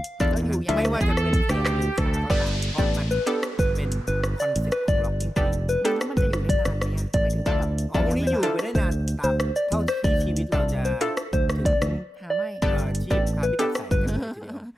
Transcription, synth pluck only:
0.20 D4 E4 F4 A4
0.68 D4 E4 F4 A4
2.30 B3 D4 G4 A4
2.78 B3 D4 G4 A4
3.26 B3 D4 G4 A4
5.36 B3 D4 G4 A4
5.85 B3 D4 G4 A4
7.46 D4 E4 F4 A4
7.94 D4 E4 F4 A4
8.43 D4 E4 F4 A4
10.52 D4 E4 F4 A4
11.01 D4 E4 F4 A4
12.62 B3 D4 G4 A4
13.10 B3 D4 G4 A4
13.59 B3 D4 G4 A4

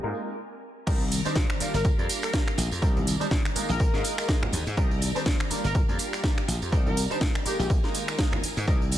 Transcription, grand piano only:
0.03 G#3 A#3 D#4 F4 A#4
0.87 G3 C4 D4 D#4 A#4
1.25 G3 C4 D4 D#4 C5
1.60 G3 A#3 D4 F4 A#4
1.98 G3 A#3 D4 F4 A#4
2.33 G3 A#3 D4 F4 A#4
2.82 G3 C4 D4 D#4 A#4
3.20 G3 C4 D4 D#4 C5
3.55 G#3 A#3 D#4 F4 A#4
3.93 G#3 A#3 D#4 F4 A#4
4.28 G#3 A#3 D#4 F4 A#4
4.77 G3 C4 D4 D#4 A#4
5.15 G3 C4 D4 D#4 C5
5.50 G3 A#3 D4 F4 A#4
5.88 G3 A#3 D4 F4 A#4
6.23 G3 A#3 D4 F4 A#4
6.72 G3 C4 D4 D#4 A#4
7.10 G3 C4 D4 D#4 C5
7.45 G#3 A#3 D#4 F4 A#4
7.84 G#3 A#3 D#4 F4 A#4
8.19 G#3 A#3 D#4 F4 A#4
8.67 G3 C4 D4 D#4 A#4

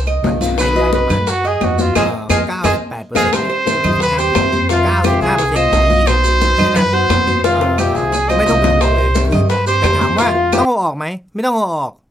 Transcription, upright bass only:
Already playing: C2
0.24 B1
1.09 F#2
1.61 F2
1.95 F2
2.29 F2
2.63 F2
3.15 F2
3.84 D#2
4.35 F2
5.21 C2
5.72 B1
6.58 F#2
7.09 F2
7.95 C2
8.47 C2
9.31 G2
9.83 F2

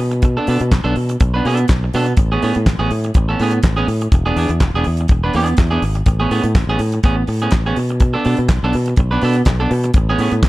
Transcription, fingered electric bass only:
Already playing: B2
0.48 B2
0.61 B2
0.72 B1
0.84 B1
0.97 B2
1.21 B1
1.45 B2
1.70 B1
1.94 B2
2.18 A1
2.43 A2
2.56 A2
2.66 A1
2.79 A1
2.91 A2
3.15 A1
3.40 A2
3.64 A1
3.88 A2
4.12 E1
4.36 E2
4.49 E2
4.61 E1
4.74 E1
4.87 E2
5.10 E1
5.34 E2
5.58 E2
5.82 G#1
6.06 A1
6.31 A2
6.44 A2
6.55 A1
6.67 A1
6.79 A2
7.04 A1
7.28 A2
7.53 A1
7.77 B2
8.26 B2
8.38 B2
8.49 B1
8.63 B1
8.75 B2
8.98 B1
9.22 B2
9.46 B1
9.71 B2
9.94 A1
10.18 A2
10.32 A2
10.43 A1

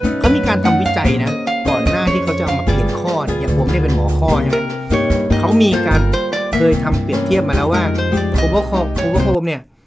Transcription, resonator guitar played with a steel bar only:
Already playing: B4
0.24 B4
0.65 F#5
0.86 F5
1.27 D#5
1.47 F5
1.68 D#5
1.87 D#5
2.07 C#5
2.27 C#5
2.48 F5
2.69 D5
4.53 A#4
4.93 C#5
5.32 D#5
5.74 C5
5.95 A#4
6.13 C5
6.33 D5
6.53 E5
7.74 A#4
7.98 C5
8.17 D5
8.38 D#5
8.98 C#5
9.20 C5

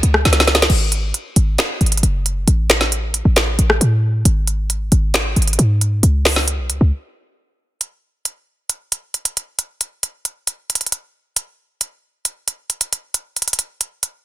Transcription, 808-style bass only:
0.03 C#2
0.25 C#2
0.70 G#1
1.36 G#1
1.81 G#1
2.03 F#1
2.48 A1
3.25 A1
3.59 A1
3.81 A2
4.25 G#1
4.92 G#1
5.36 G#1
5.59 G#2
6.03 C#2
6.59 B1
6.70 C#2
6.81 C#2

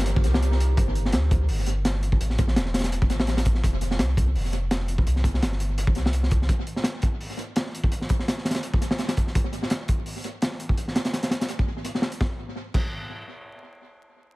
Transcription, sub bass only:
Already playing: G1
0.24 C2
0.77 G1
1.14 D2
1.49 G1
2.21 A1
2.56 E1
3.10 A1
3.63 F1
4.00 C2
4.35 F1
5.07 C2
5.42 G1
5.96 C2

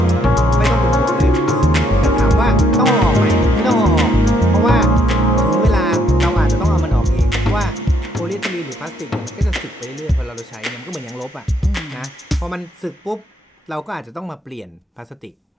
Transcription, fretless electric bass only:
Already playing: F2
0.24 A#1
0.37 A#1
1.20 B1
1.63 D#2
1.91 F#1
2.18 G#1
2.46 G#1
3.02 G#1
3.15 G#2
3.43 A#1
3.85 D#2
4.13 G#1
4.41 F2
4.69 A#1
4.82 A#1
5.65 G#1
6.08 C2
6.36 G#1
6.63 D#2
6.91 G#1
7.04 G#1

